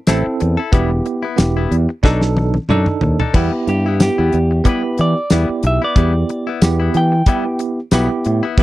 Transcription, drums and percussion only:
0.07 snare medium
0.07 closed hi-hat medium
0.07 tambourine loud
0.40 closed hi-hat medium
0.73 kick medium
0.73 closed hi-hat medium
1.06 closed hi-hat medium
1.38 snare loud
1.38 closed hi-hat medium
1.38 tambourine loud
1.72 closed hi-hat medium
2.04 kick medium
2.04 snare medium
2.21 snare medium
2.37 high tom medium
2.54 high tom medium
2.69 mid tom medium
2.86 mid tom medium
3.01 floor tom medium
3.20 floor tom medium
3.34 kick medium
3.34 crash medium
3.67 closed hi-hat medium
4.00 snare loud
4.00 closed hi-hat medium
4.00 tambourine loud
4.33 closed hi-hat medium
4.65 kick medium
4.65 closed hi-hat medium
4.98 closed hi-hat medium
5.30 snare medium
5.30 closed hi-hat medium
5.30 tambourine loud
5.63 closed hi-hat medium
5.96 kick loud
5.96 closed hi-hat medium
6.29 closed hi-hat medium
6.62 snare loud
6.62 closed hi-hat medium
6.62 tambourine loud
6.94 closed hi-hat medium
7.26 kick medium
7.26 closed hi-hat medium
7.59 closed hi-hat medium
7.91 snare medium
7.91 closed hi-hat medium
7.91 tambourine loud
8.25 closed hi-hat medium
8.58 kick loud
8.58 closed hi-hat medium

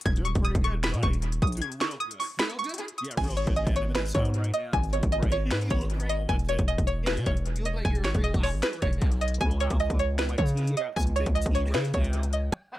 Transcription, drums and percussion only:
0.01 closed hi-hat medium
0.06 kick loud
0.06 closed hi-hat medium
0.16 closed hi-hat medium
0.25 closed hi-hat medium
0.35 kick loud
0.35 closed hi-hat medium
0.45 closed hi-hat medium
0.55 kick loud
0.55 closed hi-hat medium
0.64 closed hi-hat medium
0.83 finger snap loud
0.83 snare loud
0.83 closed hi-hat medium
0.94 closed hi-hat medium
1.03 kick loud
1.03 closed hi-hat medium
1.13 closed hi-hat medium
1.22 closed hi-hat medium
1.32 closed hi-hat medium
1.42 kick medium
1.42 closed hi-hat medium
1.47 closed hi-hat medium
1.52 closed hi-hat medium
1.57 closed hi-hat medium
1.62 closed hi-hat medium
1.72 closed hi-hat medium
1.81 finger snap medium
1.81 snare loud
1.81 closed hi-hat medium
1.91 closed hi-hat medium
2.00 closed hi-hat medium
2.11 closed hi-hat medium
2.20 open hi-hat medium
2.39 finger snap medium
2.39 snare loud
2.39 closed hi-hat medium
2.50 closed hi-hat medium
2.59 closed hi-hat soft
2.64 closed hi-hat medium
2.69 closed hi-hat medium
2.74 closed hi-hat medium
2.78 closed hi-hat medium
2.88 closed hi-hat medium
2.98 closed hi-hat medium
3.04 closed hi-hat medium
3.11 closed hi-hat medium
3.17 kick loud
3.17 closed hi-hat medium
3.17 crash loud
3.24 closed hi-hat medium
3.28 closed hi-hat medium
3.30 closed hi-hat medium
3.37 closed hi-hat medium
3.47 kick loud
3.47 closed hi-hat medium
3.56 closed hi-hat medium
3.67 kick loud
3.67 closed hi-hat medium
3.76 closed hi-hat medium
3.95 finger snap medium
3.95 snare loud
3.95 closed hi-hat medium
4.05 closed hi-hat medium
4.14 kick loud
4.14 closed hi-hat medium
4.25 closed hi-hat medium
4.34 closed hi-hat medium
4.44 closed hi-hat medium
4.54 closed hi-hat medium
4.73 kick loud
4.73 closed hi-hat medium
4.83 closed hi-hat medium
4.93 closed hi-hat medium
5.03 kick loud
5.03 closed hi-hat medium
5.12 closed hi-hat medium
5.23 kick loud
5.23 closed hi-hat medium
5.32 closed hi-hat medium
5.51 finger snap medium
5.51 snare loud
5.51 closed hi-hat medium
5.61 closed hi-hat medium
5.70 kick loud
5.70 closed hi-hat medium
5.81 closed hi-hat medium
5.90 closed hi-hat medium
6.00 closed hi-hat medium
6.09 closed hi-hat medium
6.29 kick loud
6.29 closed hi-hat medium
6.39 closed hi-hat medium
6.49 closed hi-hat medium
6.59 kick loud
6.59 closed hi-hat medium
6.68 closed hi-hat medium
6.78 kick loud
6.78 closed hi-hat medium
6.87 closed hi-hat medium
7.07 finger snap loud
7.07 snare loud
7.07 closed hi-hat medium
7.17 closed hi-hat medium
7.26 kick loud
7.26 closed hi-hat medium
7.37 closed hi-hat medium
7.46 closed hi-hat medium
7.56 closed hi-hat medium
7.65 closed hi-hat medium
7.85 kick loud
7.85 closed hi-hat medium
7.95 closed hi-hat medium
8.04 finger snap medium
8.04 snare medium
8.04 closed hi-hat medium
8.14 kick loud
8.14 closed hi-hat medium
8.24 closed hi-hat medium
8.34 kick medium
8.34 closed hi-hat medium
8.43 open hi-hat medium
8.62 finger snap medium
8.62 snare loud
8.62 closed hi-hat medium
8.73 closed hi-hat medium
8.82 kick loud
8.82 closed hi-hat medium
8.93 closed hi-hat medium
9.01 kick medium
9.01 closed hi-hat medium
9.12 closed hi-hat medium
9.21 closed hi-hat medium
9.28 closed hi-hat medium
9.34 closed hi-hat medium
9.41 kick loud
9.41 closed hi-hat medium
9.51 closed hi-hat medium
9.60 closed hi-hat medium
9.70 kick loud
9.70 closed hi-hat medium
9.80 closed hi-hat medium
9.90 kick loud
9.90 closed hi-hat medium
9.99 closed hi-hat medium
10.18 finger snap medium
10.18 snare loud
10.18 closed hi-hat medium
10.29 closed hi-hat medium
10.38 kick loud
10.38 closed hi-hat medium
10.48 closed hi-hat medium
10.57 closed hi-hat medium
10.67 closed hi-hat medium
10.77 closed hi-hat medium
10.97 kick loud
10.97 closed hi-hat medium
11.07 closed hi-hat medium
11.16 closed hi-hat medium
11.26 kick loud
11.26 closed hi-hat medium
11.36 closed hi-hat medium
11.46 kick loud
11.46 closed hi-hat medium
11.55 closed hi-hat medium
11.74 finger snap medium
11.74 snare loud
11.74 closed hi-hat medium
11.85 closed hi-hat medium
11.94 kick loud
11.94 closed hi-hat medium
12.04 closed hi-hat medium
12.13 closed hi-hat medium
12.23 closed hi-hat medium
12.33 closed hi-hat medium

